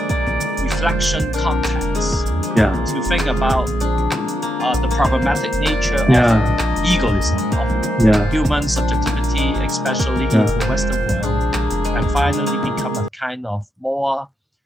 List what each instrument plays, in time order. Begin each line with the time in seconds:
Already playing: ambient pad D3 F3 G#3 F4, guzheng G#3 D4 F4
0.09 guzheng A#3, ambient pad C4, clarinet D5, kick, open hi-hat, shaker
0.27 sub bass A#1, high conga, low conga, shaker
0.40 muted conga, high conga, shaker
0.57 sub bass F1, open hi-hat, shaker
0.65 clarinet D5
0.71 guzheng F4, clarinet C5, clap, open hi-hat, muted conga, shaker
0.89 muted conga, shaker
1.03 shaker
1.20 sub bass A#1, kick, open hi-hat, high conga, shaker
1.33 guzheng D4, clarinet A#4, open hi-hat, shaker
1.51 shaker
1.64 sub bass A#1, guzheng A#3, clap, shaker
1.81 sub bass F1, open hi-hat, muted conga, shaker
1.95 guzheng G#3, clarinet G#4, open hi-hat, shaker
2.12 guzheng A#3, kick, shaker
2.26 sub bass F2, shaker
2.43 guzheng G#3, open hi-hat, shaker
2.51 clarinet G4
2.57 guzheng A#3, clarinet F4, kick, open hi-hat, shaker
2.74 sub bass A#1, high conga, low conga, shaker
2.88 muted conga, high conga, shaker
3.05 sub bass F1, open hi-hat, shaker
3.19 guzheng F4, clarinet G#4, clap, open hi-hat, muted conga, shaker
3.37 muted conga, shaker
3.49 kick, low conga, shaker
3.67 sub bass A#1, open hi-hat, high conga, shaker
3.80 guzheng D4, open hi-hat, shaker
3.98 muted conga, shaker
4.11 guzheng A#3, clap, high conga, low conga, shaker
4.28 open hi-hat, shaker
4.42 guzheng A#3, open hi-hat, shaker
4.60 guzheng F4, shaker
4.73 sub bass A#1, shaker
4.91 guzheng A#3, open hi-hat, shaker
5.05 ambient pad C3 G#3 G5, guzheng A#3, clarinet C5, kick, open hi-hat, shaker
5.21 sub bass A#1, high conga, low conga, shaker
5.35 muted conga, high conga, shaker
5.53 sub bass F1, open hi-hat, shaker
5.66 guzheng F4, clarinet D5, clap, open hi-hat, muted conga, shaker
5.84 muted conga, shaker
5.98 shaker
6.14 sub bass A#1, kick, open hi-hat, high conga, shaker
6.28 guzheng D4, clarinet D#5, open hi-hat, shaker
6.46 shaker
6.59 sub bass A#1, guzheng A#3, clap, shaker
6.76 sub bass F1, open hi-hat, muted conga, shaker
6.90 guzheng G#3, open hi-hat, shaker
7.07 guzheng A#3, kick, shaker
7.21 sub bass F2, shaker
7.38 guzheng G#3, open hi-hat, shaker
7.52 guzheng A#3, clarinet C5, kick, open hi-hat, shaker
7.69 sub bass A#1, high conga, low conga, shaker
7.83 muted conga, high conga, shaker
8.00 sub bass F1, open hi-hat, shaker
8.13 guzheng F4, clap, open hi-hat, muted conga, shaker
8.31 muted conga, shaker
8.45 kick, low conga, shaker
8.62 sub bass A#1, open hi-hat, high conga, shaker
8.76 guzheng D4, open hi-hat, shaker
8.93 muted conga, shaker
9.06 sub bass A#1, guzheng A#3, clap, high conga, low conga, shaker
9.24 open hi-hat, shaker
9.38 guzheng G#3, open hi-hat, shaker
9.54 sub bass G#1, guzheng A#3, shaker
9.69 shaker
9.86 guzheng G#3, open hi-hat, shaker
9.99 guzheng A#3, clarinet A#4, kick, open hi-hat, shaker
10.16 sub bass A#1, high conga, low conga, shaker
10.30 muted conga, high conga, shaker
10.47 sub bass F1, open hi-hat, shaker
10.61 guzheng F4, clarinet C5, clap, open hi-hat, muted conga, shaker
10.78 muted conga, shaker
10.92 shaker
11.09 sub bass A#1, kick, open hi-hat, high conga, shaker
11.23 guzheng D4, clarinet G#4, open hi-hat, shaker
11.41 shaker
11.54 sub bass A#1, guzheng A#3, clap, shaker
11.71 sub bass F1, open hi-hat, muted conga, shaker
11.85 guzheng G#3, open hi-hat, shaker
12.02 guzheng A#3, kick, shaker
12.16 sub bass F2, shaker
12.33 guzheng G#3, open hi-hat, shaker
12.46 guzheng A#3, open hi-hat, shaker
12.63 high conga, low conga, shaker
12.77 muted conga, high conga, shaker
12.95 open hi-hat, shaker